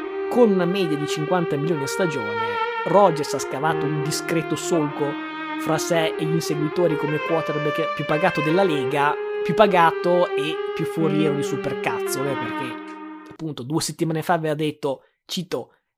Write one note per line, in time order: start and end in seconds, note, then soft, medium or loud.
0.07 1.71 G4 medium
1.76 3.00 A#4 medium
3.04 3.38 G#4 medium
3.38 3.63 F4 medium
3.61 4.04 D#3 medium
3.61 4.06 G4 medium
4.06 4.72 F4 medium
4.72 4.93 D4 medium
4.91 5.71 D#4 medium
5.72 5.93 F4 medium
5.94 6.14 G#4 medium
6.14 6.53 G4 medium
6.52 6.72 F4 medium
6.72 6.92 G#4 medium
6.90 7.10 A#4 medium
7.08 7.29 C5 medium
7.28 8.11 D5 medium
8.10 8.51 C5 medium
8.50 8.71 A#4 medium
8.70 8.90 G4 medium
8.90 9.68 G#4 medium
9.69 10.55 G4 medium
10.53 11.02 G#4 medium
11.00 11.24 G3 medium
11.26 11.48 G#4 medium
11.47 11.68 G4 medium
11.68 11.88 G#4 medium
11.87 12.07 G4 medium
12.06 12.26 F4 medium
12.26 12.65 D#4 medium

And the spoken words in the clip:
con una media di 50 milioni a stagione, Rogers ha scavato un discreto solco fra sé e gli inseguitori come quarterback più pagato della Lega, più pagato e più foriero di supercazzole, perché appunto due settimane fa aveva detto, cito,